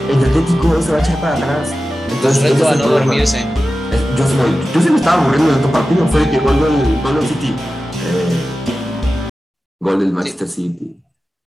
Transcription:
0.00 0.59 C2 medium
0.00 0.21 G2 medium
0.00 0.21 D3 medium
0.00 0.24 G4 medium
0.24 0.58 G2 medium
0.24 0.58 D3 medium
0.24 0.61 G4 medium
0.24 kick medium
0.24 open hi-hat medium
0.61 0.97 D2 medium
0.61 0.95 G2 medium
0.61 0.95 D3 medium
0.61 kick medium
0.61 open hi-hat medium
0.98 1.31 G2 medium
0.98 1.32 D3 medium
0.98 1.35 G5 loud
0.98 muted picked electric bass stroke soft
0.98 kick medium
0.98 open hi-hat medium
1.34 2.06 F2 medium
1.34 1.68 G2 medium
1.34 1.68 E3 medium
1.34 1.54 F5 medium
1.34 snare medium
1.34 open hi-hat medium
1.56 1.73 D5 medium
1.71 2.05 G2 medium
1.71 2.05 E3 medium
1.71 1.90 F5 medium
1.71 open hi-hat medium
1.90 2.08 D5 medium
2.08 2.42 G2 medium
2.08 2.79 A#2 medium
2.08 2.42 D3 loud
2.08 2.28 C#5 medium
2.08 open hi-hat medium
2.30 2.46 C5 medium
2.45 2.78 G2 medium
2.45 2.79 D3 medium
2.45 2.82 A#4 medium
2.45 open hi-hat soft
2.81 3.15 G2 medium
2.81 3.53 A2 medium
2.81 3.15 D3 loud
2.81 snare loud
2.81 open hi-hat medium
3.18 3.51 G2 medium
3.18 3.52 D3 medium
3.18 3.55 F5 medium
3.18 kick medium
3.18 open hi-hat medium
3.55 4.26 G2 medium
3.55 3.88 C3 medium
3.55 3.89 G3 medium
3.55 4.62 A#4 loud
3.55 kick loud
3.55 open hi-hat medium
3.92 4.25 C3 medium
3.92 4.25 G3 medium
3.92 kick medium
3.92 open hi-hat medium
4.27 4.62 F2 medium
4.27 4.61 C3 medium
4.27 4.62 A3 medium
4.27 snare medium
4.27 open hi-hat medium
4.64 4.97 C3 medium
4.64 4.98 A3 medium
4.64 5.02 C5 medium
4.64 muted picked electric bass stroke soft
4.64 open hi-hat medium
5.01 5.73 D#2 medium
5.01 5.34 C3 medium
5.01 5.34 G3 medium
5.01 5.38 F5 loud
5.01 open hi-hat medium
5.38 5.71 C3 medium
5.38 5.71 G3 medium
5.38 6.10 F5 medium
5.38 open hi-hat medium
5.74 6.45 D2 medium
5.74 6.08 C3 medium
5.74 6.08 G3 loud
5.74 snare loud
5.74 open hi-hat medium
6.11 6.44 C3 medium
6.11 6.45 G3 medium
6.11 6.47 G5 medium
6.11 kick medium
6.11 open hi-hat soft
6.47 7.18 C2 medium
6.47 6.81 C3 medium
6.47 6.81 G3 medium
6.47 7.90 G5 loud
6.47 kick loud
6.47 open hi-hat medium
6.84 7.17 C3 medium
6.84 7.18 G3 medium
6.84 kick medium
6.84 open hi-hat medium
7.20 7.91 A#1 medium
7.20 7.54 C3 medium
7.20 7.54 A3 medium
7.20 snare loud
7.20 open hi-hat medium
7.57 7.90 C3 medium
7.57 7.90 A3 medium
7.57 snare soft
7.57 open hi-hat medium
7.92 8.65 C2 medium
7.92 8.27 C3 medium
7.92 8.27 G3 medium
7.92 open hi-hat medium
8.30 8.63 C3 medium
8.30 8.64 G3 medium
8.30 open hi-hat soft
8.66 9.29 A1 medium
8.66 9.00 C3 medium
8.66 9.00 G3 medium
8.66 snare loud
8.66 open hi-hat medium
9.03 9.29 C3 medium
9.03 9.29 G3 medium
9.03 kick medium
9.03 open hi-hat medium

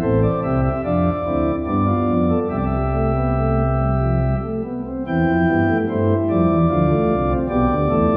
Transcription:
0.02 0.27 A1 medium
0.02 0.27 A2 medium
0.02 0.72 C4 medium
0.02 0.27 A4 medium
0.02 0.19 C5 medium
0.23 0.40 D5 medium
0.43 0.69 C2 medium
0.43 0.69 C3 medium
0.43 0.69 G4 medium
0.43 0.61 E5 medium
0.64 0.81 E5 medium
0.84 1.10 F2 medium
0.84 1.10 F3 medium
0.84 1.10 D4 medium
0.84 1.10 F4 medium
0.84 1.55 D5 medium
1.25 1.51 D2 medium
1.25 1.51 D3 medium
1.25 1.51 C4 medium
1.25 1.51 E4 medium
1.66 1.92 G2 medium
1.66 1.92 G3 medium
1.66 2.39 B3 medium
1.66 1.84 D4 medium
1.66 2.39 D5 medium
1.87 2.13 F4 medium
2.08 2.35 F2 medium
2.08 2.34 F3 medium
2.29 2.48 A4 medium
2.50 4.34 C2 medium
2.50 4.34 C3 medium
2.50 2.77 G3 medium
2.50 4.34 G4 medium
2.50 2.56 E5 medium
2.57 2.65 D5 medium
2.65 4.36 E5 medium
2.93 3.12 A3 medium
3.15 3.33 B3 medium
3.36 3.63 A3 medium
3.79 3.98 G3 medium
4.00 4.19 F3 medium
4.22 4.40 G3 medium
4.44 4.62 A3 medium
4.64 4.83 B3 medium
4.87 5.04 C4 medium
5.07 5.25 E2 medium
5.07 5.25 E3 medium
5.07 5.32 C4 medium
5.07 5.77 E4 medium
5.07 5.78 G5 medium
5.28 5.45 F2 medium
5.28 5.45 F3 medium
5.48 5.66 G2 medium
5.48 5.66 G3 medium
5.48 5.73 B3 medium
5.68 5.86 A3 medium
5.89 6.14 G2 medium
5.89 6.14 G3 medium
5.89 6.14 A3 medium
5.89 6.58 E4 medium
5.89 6.14 C5 medium
6.29 6.46 F2 medium
6.29 6.46 F3 medium
6.29 6.54 G3 medium
6.29 7.33 D5 medium
6.49 6.66 E2 medium
6.49 6.66 E3 medium
6.69 6.94 D2 medium
6.69 6.94 D3 medium
6.69 6.86 F3 medium
6.69 7.38 F4 medium
6.89 7.14 A3 medium
7.09 7.34 C2 medium
7.09 7.34 C3 medium
7.29 7.47 C4 medium
7.49 7.66 B1 medium
7.49 7.67 B2 medium
7.49 7.74 B3 medium
7.49 7.74 G4 medium
7.49 8.16 D5 medium
7.69 7.86 D2 medium
7.69 7.86 D3 medium
7.89 8.06 E2 medium
7.89 8.07 E3 medium
7.89 8.14 A3 medium
7.89 8.14 A4 medium
8.09 8.16 F2 medium
8.09 8.16 F3 medium

